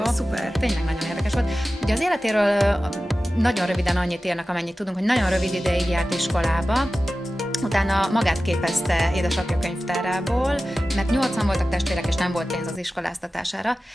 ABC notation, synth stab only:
X:1
M:4/4
L:1/16
Q:"Swing 16ths" 1/4=94
K:Cmix
V:1 name="Synth stab"
[E,G,CE]3 [E,G,CE] z2 [E,G,CE] z [E,G,CE] z2 [E,G,CE] z4 | [F,A,DF]3 [F,A,DF] z2 [F,A,DF] z8 z | [E,G,CE]3 [E,G,CE] z2 [E,G,CE] z [E,G,CE] z2 [E,G,CE] z4 | [F,A,DF]3 [F,A,DF] z2 [F,A,DF] z [F,A,DF] z2 [F,A,DF] z4 |
[E,G,CE]3 [E,G,CE] z2 [E,G,CE] z [E,G,CE] z2 [E,G,CE] z4 |]